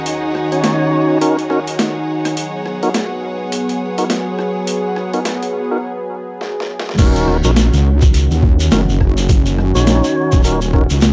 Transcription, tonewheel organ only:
0.52 1.18 C#4 medium
0.52 1.18 D#4 medium
0.52 1.18 F#4 medium
0.52 1.18 C#5 medium
1.21 1.37 C#4 medium
1.21 1.37 D#4 medium
1.21 1.37 F#4 medium
1.21 1.37 A#4 loud
1.50 1.60 C#4 medium
1.50 1.60 D#4 medium
1.50 1.60 F#4 medium
1.50 1.60 A#4 medium
2.83 2.89 B3 medium
2.83 2.89 D#4 medium
2.83 2.89 F#4 medium
2.83 2.89 A#4 medium
3.98 4.05 B3 medium
3.98 4.05 D#4 medium
3.98 4.05 F#4 medium
3.98 4.05 A#4 medium
5.14 5.20 B3 medium
5.14 5.20 D#4 medium
5.14 5.20 F#4 medium
5.14 5.20 A#4 medium
5.71 5.78 B3 medium
5.71 5.78 D#4 medium
5.71 5.78 F#4 medium
5.71 5.78 A#4 medium
6.98 7.38 C#4 loud
6.98 7.37 D#4 medium
6.98 7.37 F#4 medium
6.98 7.37 A#4 loud
7.44 7.51 C#4 medium
7.44 7.51 D#4 medium
7.44 7.51 F#4 medium
7.44 7.51 A#4 medium
8.72 8.81 C#4 medium
8.72 8.81 D#4 medium
8.72 8.81 F#4 medium
8.72 8.81 A#4 medium
9.75 10.42 C#4 medium
9.75 10.42 D#4 medium
9.75 10.42 F#4 medium
9.75 10.42 C#5 medium
10.44 10.60 C#4 medium
10.44 10.60 D#4 medium
10.44 10.60 F#4 medium
10.44 10.60 A#4 loud
10.73 10.83 C#4 medium
10.73 10.83 D#4 medium
10.73 10.83 F#4 medium
10.73 10.83 A#4 medium

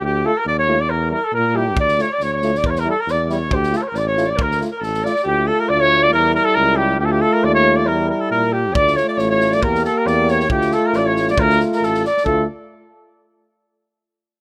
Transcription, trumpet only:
0.04 0.27 G4 medium
0.26 0.39 A4 loud
0.37 0.46 A#4 medium
0.48 0.57 D5 medium
0.59 0.82 C#5 loud
0.81 0.91 D5 medium
0.90 1.10 A#4 medium
1.11 1.26 A#4 medium
1.24 1.33 A4 medium
1.34 1.58 A#4 loud
1.57 1.77 G4 medium
1.80 2.03 D5 loud
2.01 2.14 C#5 medium
2.13 2.24 D5 medium
2.23 2.33 C#5 medium
2.33 2.59 C#5 medium
2.58 2.68 D5 medium
2.67 2.72 A#4 medium
2.67 2.81 C#5 medium
2.80 2.87 A#4 loud
2.90 3.02 A4 medium
3.00 3.12 A#4 medium
3.11 3.23 D5 medium
3.23 3.35 D5 medium
3.33 3.57 C#5 medium
3.55 3.78 G4 medium
3.77 3.85 A4 medium
3.83 3.91 C#5 medium
3.89 4.00 A#4 medium
3.98 4.00 D5 medium
4.04 4.08 D5 medium
4.08 4.32 C#5 medium
4.30 4.43 D5 medium
4.42 4.62 A#4 medium
4.76 4.86 A#4 medium
4.84 5.06 A4 medium
5.05 5.26 D5 medium
5.27 5.49 G4 loud
5.47 5.61 A4 medium
5.60 5.70 A#4 medium
5.69 5.81 D5 loud
5.80 6.05 C#5 loud
6.03 6.13 D5 loud
6.14 6.33 A#4 loud
6.35 6.46 A#4 loud
6.44 6.56 A4 loud
6.55 6.78 A#4 loud
6.76 6.99 G4 loud
7.00 7.07 G4 loud
7.05 7.13 A4 medium
7.11 7.23 G4 medium
7.21 7.34 A4 loud
7.33 7.45 A#4 medium
7.44 7.54 D5 medium
7.54 7.78 C#5 loud
7.76 7.88 D5 medium
7.87 8.08 A#4 loud
8.09 8.22 A#4 medium
8.20 8.30 A4 medium
8.30 8.54 A#4 medium
8.53 8.77 G4 medium
8.75 8.98 D5 loud
8.96 9.08 C#5 medium
9.10 9.12 D5 loud
9.14 9.29 C#5 medium
9.14 9.18 D5 loud
9.31 9.56 C#5 loud
9.54 9.65 D5 medium
9.63 9.85 A#4 medium
9.85 10.00 A4 medium
9.98 10.08 A#4 medium
10.07 10.31 D5 loud
10.30 10.50 C#5 loud
10.50 10.75 G4 medium
10.73 10.88 A4 medium
10.86 10.97 A#4 medium
10.96 11.07 D5 medium
11.06 11.27 C#5 loud
11.30 11.41 D5 medium
11.39 11.60 A#4 loud
11.75 11.85 A#4 medium
11.84 12.04 A4 medium
12.06 12.25 D5 medium
12.25 12.45 A4 medium

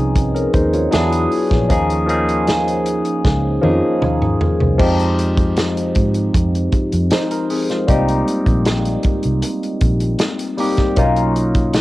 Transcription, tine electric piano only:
0.00 0.95 F3 medium
0.00 0.95 C4 medium
0.00 0.35 C#4 medium
0.00 0.54 D#4 medium
0.00 0.93 G#4 loud
0.35 0.53 C#4 soft
0.35 0.53 A#4 medium
0.54 0.72 D#4 medium
0.54 0.72 C5 medium
0.73 1.10 F4 medium
0.73 1.10 C#5 medium
0.91 1.60 F#3 medium
0.91 1.61 B3 medium
0.91 1.61 D4 medium
0.91 1.61 E4 medium
0.91 1.62 G#4 loud
1.69 2.04 F3 medium
1.69 2.04 A#3 medium
1.69 2.04 C#4 medium
1.69 2.05 D#4 medium
1.69 2.05 G#4 medium
2.07 3.45 F3 medium
2.07 3.45 A#3 medium
2.07 3.46 C#4 medium
2.07 3.46 D#4 medium
2.07 3.46 G#4 medium
3.61 4.65 F3 medium
3.61 4.66 A#3 medium
3.61 4.66 C#4 medium
3.61 4.66 D#4 medium
3.61 4.67 G#4 medium
4.78 6.16 F3 medium
4.78 6.16 G#3 medium
4.78 6.16 C4 medium
4.78 6.17 D#4 medium
4.78 6.17 G4 medium
7.12 7.30 D#4 medium
7.12 7.30 C5 medium
7.31 7.49 A#4 medium
7.50 7.69 C4 medium
7.50 7.68 G#4 medium
7.70 8.06 G#3 medium
7.70 8.06 F4 medium
7.87 9.25 G3 medium
7.87 9.25 A#3 medium
7.87 9.25 C4 medium
7.87 9.26 D#4 medium
7.87 9.26 G4 loud
10.57 10.92 G3 medium
10.57 10.93 A#3 medium
10.57 10.93 C4 medium
10.57 10.93 D#4 medium
10.57 10.94 G4 loud
10.96 11.81 F#3 medium
10.96 11.81 A#3 medium
10.96 11.81 C#4 medium
10.96 11.81 D#4 medium
10.96 11.81 F4 medium

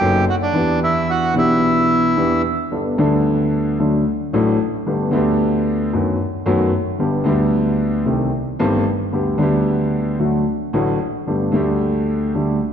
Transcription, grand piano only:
0.01 0.23 F#1 medium
0.01 0.23 F#2 medium
0.01 0.23 F#3 medium
0.01 0.23 B3 medium
0.01 0.23 D#4 medium
0.01 0.23 A4 medium
0.53 1.32 E2 medium
0.53 1.32 E3 medium
0.53 1.32 B3 medium
0.53 1.32 D4 medium
0.53 1.33 G4 medium
1.34 2.13 B1 medium
1.34 2.13 B2 medium
1.34 2.12 E3 medium
1.34 2.13 B3 medium
1.34 2.13 D4 medium
1.34 2.14 G4 medium
2.17 2.40 E2 medium
2.17 2.40 E3 medium
2.17 2.40 B3 medium
2.17 2.40 D4 medium
2.17 2.40 G4 medium
2.71 2.94 G1 soft
2.71 2.94 G2 soft
2.71 2.94 G3 soft
2.71 2.94 B3 soft
2.71 2.95 D4 soft
2.71 2.95 A4 soft
2.97 3.76 D2 medium
2.97 3.76 D3 medium
2.97 3.75 G3 medium
2.97 3.75 B3 medium
2.97 3.76 D4 medium
2.97 3.77 A4 medium
3.79 4.02 D2 medium
3.79 4.02 D3 medium
3.79 4.02 F#3 soft
3.79 4.02 A3 soft
3.79 4.02 D4 soft
3.79 4.02 A4 soft
4.33 4.56 A1 medium
4.33 4.56 A2 medium
4.33 4.56 F#3 medium
4.33 4.56 A3 medium
4.33 4.56 D4 medium
4.33 4.56 A4 medium
4.86 5.09 G1 soft
4.86 5.09 G2 medium
4.86 5.09 D3 soft
4.86 5.09 A3 soft
4.86 5.09 B3 soft
4.86 5.09 G4 soft
5.11 5.89 D2 medium
5.11 5.89 D3 medium
5.11 5.89 A3 medium
5.11 5.89 B3 medium
5.11 5.90 G4 medium
5.93 6.16 F#2 medium
5.93 6.16 D#3 soft
5.93 6.16 F#3 soft
5.93 6.16 A3 soft
5.93 6.16 B3 soft
5.93 6.16 F#4 soft
6.46 6.69 F#2 medium
6.46 6.69 D#3 medium
6.46 6.69 F#3 medium
6.46 6.69 A3 medium
6.46 6.69 B3 medium
6.46 6.69 F#4 medium
6.99 7.22 G1 medium
6.99 7.22 G2 medium
6.99 7.22 D3 soft
6.99 7.22 G3 soft
6.99 7.22 B3 soft
6.99 7.22 G4 medium
7.24 8.02 D2 medium
7.24 8.02 D3 medium
7.24 8.02 G3 medium
7.24 8.02 B3 medium
7.24 8.03 G4 medium
8.05 8.28 C2 medium
8.05 8.28 C3 soft
8.05 8.28 D#3 soft
8.05 8.28 A3 soft
8.05 8.28 C4 soft
8.05 8.28 G4 soft
8.59 8.82 G1 medium
8.59 8.82 G2 medium
8.59 8.82 D#3 medium
8.59 8.82 A3 medium
8.59 8.82 C4 medium
8.59 8.82 G4 medium
9.13 9.35 D2 soft
9.13 9.35 D3 medium
9.13 9.35 G3 soft
9.13 9.35 B3 soft
9.13 9.35 G4 soft
9.38 10.16 D2 medium
9.38 10.16 D3 medium
9.38 10.15 G3 medium
9.38 10.16 B3 medium
9.38 10.17 G4 medium
10.19 10.42 D2 soft
10.19 10.42 D3 soft
10.19 10.42 F#3 soft
10.19 10.42 A3 soft
10.19 10.42 F#4 medium
10.73 10.96 A1 medium
10.73 10.96 A2 medium
10.73 10.96 D3 medium
10.73 10.96 F#3 medium
10.73 10.96 A3 medium
10.73 10.96 F#4 medium
11.27 11.50 G1 soft
11.27 11.50 G2 soft
11.27 11.50 D3 soft
11.27 11.50 G3 soft
11.27 11.50 A3 soft
11.27 11.50 G4 soft
11.52 12.31 D2 medium
11.52 12.31 D3 medium
11.52 12.30 G3 medium
11.52 12.31 A3 medium
11.56 12.32 G4 medium
12.35 12.58 D2 medium
12.35 12.58 D3 medium
12.35 12.58 G3 soft
12.35 12.58 A3 soft
12.35 12.58 G4 soft

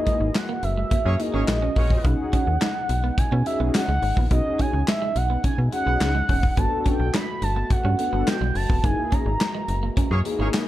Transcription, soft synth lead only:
0.00 0.37 D#5 loud
0.36 0.65 F#5 medium
0.64 1.22 E5 loud
1.20 2.07 D#5 loud
2.05 3.20 F#5 loud
3.18 3.46 G#5 loud
3.47 3.59 E5 medium
3.75 4.27 F#5 loud
4.32 4.62 D#5 loud
4.60 4.88 G#5 medium
4.89 5.18 E5 medium
5.17 5.44 F#5 loud
5.45 5.57 G#5 loud
5.73 6.60 F#5 loud
6.58 6.86 A5 loud
6.86 7.16 G5 loud
7.15 7.45 B5 loud
7.43 7.73 A5 loud
7.71 7.99 F#5 loud
8.00 8.30 F#5 loud
8.28 8.57 G5 loud
8.56 8.86 A5 loud
8.84 9.14 G#5 loud
9.13 10.26 A#5 loud

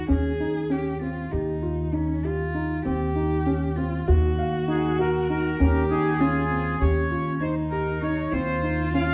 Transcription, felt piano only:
0.08 0.30 C#4 medium
0.40 0.61 D#4 medium
0.70 0.92 C#4 medium
1.01 1.23 C4 medium
1.32 1.54 G4 medium
1.62 1.84 F4 medium
1.93 2.14 D#4 medium
2.24 2.46 G4 medium
2.54 2.76 D#4 medium
2.85 3.07 C4 medium
3.15 3.37 D#4 medium
3.46 3.68 C#4 medium
3.77 3.98 C4 medium
4.08 4.29 F#4 medium
4.38 4.59 F5 medium
4.68 4.89 D#4 medium
4.99 5.20 F#4 medium
5.30 5.50 D#4 medium
5.60 5.81 C#4 medium
5.91 6.12 D#4 medium
6.20 6.41 C#4 medium
6.51 6.72 C4 medium
6.81 7.02 G4 medium
7.11 7.32 F4 medium
7.41 7.62 D#4 medium
7.72 7.93 G4 medium
8.02 8.23 D#4 medium
8.33 8.54 C4 medium
8.63 8.84 D#4 medium
8.94 9.14 C#4 medium

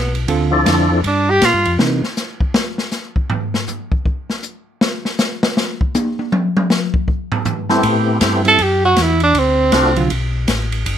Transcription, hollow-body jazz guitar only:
0.28 0.50 D3 medium
0.28 0.50 C4 medium
0.28 0.50 F4 medium
0.28 0.50 A4 medium
0.65 0.87 D3 medium
0.65 0.87 C4 medium
0.65 0.88 F4 medium
0.65 0.88 A4 medium
1.79 2.00 E3 soft
1.79 2.01 A#3 medium
1.79 2.01 D#4 medium
7.69 7.82 G3 medium
7.69 7.82 C4 medium
7.69 7.82 E4 medium
8.45 8.57 G3 medium
8.45 8.58 C4 medium
8.45 8.58 E4 medium
9.97 10.09 D3 medium
9.97 10.09 F#3 medium
9.97 10.09 C4 medium
9.97 10.09 F4 medium

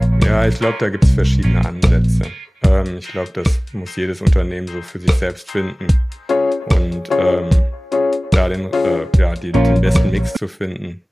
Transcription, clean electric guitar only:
0.42 muted clean electric guitar stroke soft
0.61 0.80 A#3 medium
0.61 0.80 C#4 medium
0.61 0.81 F4 medium
1.43 1.61 A#3 medium
1.43 1.62 C#4 medium
1.43 1.62 F4 medium
2.23 2.42 A#3 medium
2.23 2.43 C#4 medium
2.23 2.43 F4 medium
3.05 3.23 G#3 medium
3.05 3.24 C4 medium
3.05 3.24 D#4 medium
9.54 9.72 A#3 medium
9.54 9.72 C#4 medium
9.54 9.73 F4 medium
10.16 muted clean electric guitar stroke soft

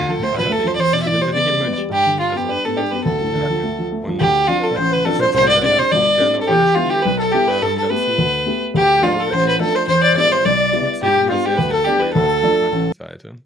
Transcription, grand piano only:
0.00 0.74 D2 medium
0.09 0.20 F3 soft
0.22 0.36 A3 soft
0.37 0.49 F3 soft
0.49 0.64 A3 medium
0.64 0.77 F3 medium
0.77 1.87 E2 medium
0.92 1.05 B2 soft
1.06 1.21 E3 soft
1.21 1.33 G3 soft
1.33 1.49 B3 medium
1.50 1.62 G3 soft
1.62 1.77 B3 medium
1.78 1.90 G3 medium
1.90 3.01 G2 medium
2.06 2.19 D3 soft
2.19 2.35 G3 medium
2.35 2.48 B3 medium
2.49 2.64 D4 medium
2.65 2.77 B3 medium
2.76 2.92 D4 medium
2.92 3.05 B3 medium
3.05 4.16 D2 medium
3.21 3.33 A2 soft
3.34 3.49 D3 soft
3.50 3.62 F3 soft
3.63 3.78 A3 medium
3.78 3.91 F3 soft
3.92 4.07 A3 soft
4.07 4.19 F3 medium
4.21 4.48 D2 medium
4.48 4.71 F3 soft
4.48 4.71 C4 soft
4.48 4.71 D4 soft
4.78 5.05 A1 medium
5.06 5.28 F3 soft
5.06 5.28 C4 soft
5.06 5.28 D4 medium
5.34 5.61 C2 medium
5.62 5.85 G3 soft
5.62 5.85 C4 soft
5.62 5.85 D4 soft
5.92 6.19 G1 medium
6.20 6.42 G3 soft
6.20 6.42 C4 soft
6.20 6.43 D4 medium
6.49 6.76 E2 medium
6.76 6.99 G3 medium
6.76 6.99 B3 soft
6.76 6.99 E4 medium
7.05 7.32 B1 medium
7.34 7.56 G3 soft
7.34 7.56 B3 soft
7.34 7.56 E4 medium
7.62 7.89 G2 medium
7.90 8.13 A3 medium
7.90 8.13 B3 soft
7.90 8.13 G4 medium
8.18 8.46 D2 medium
8.46 8.69 A3 soft
8.46 8.69 B3 soft
8.46 8.69 G4 soft
8.74 9.02 D2 medium
9.02 9.25 F3 medium
9.02 9.26 A3 soft
9.02 9.26 D4 medium
9.32 9.59 A1 medium
9.59 9.82 F3 soft
9.59 9.82 A3 soft
9.59 9.83 D4 medium
9.87 10.15 E2 medium
10.17 10.39 G3 soft
10.17 10.39 B3 soft
10.17 10.40 E4 soft
10.45 10.73 B1 medium
10.72 10.95 G3 soft
10.72 10.96 B3 soft
10.72 10.96 E4 medium
11.02 11.29 G2 medium
11.29 11.52 G3 medium
11.29 11.53 B3 soft
11.29 11.53 D4 soft
11.58 11.86 D2 medium
11.85 12.09 G3 soft
11.85 12.09 B3 soft
11.85 12.09 D4 medium
12.15 12.43 D2 medium
12.43 12.65 F3 medium
12.43 12.66 A3 soft
12.43 12.66 D4 medium
12.72 12.92 A1 medium

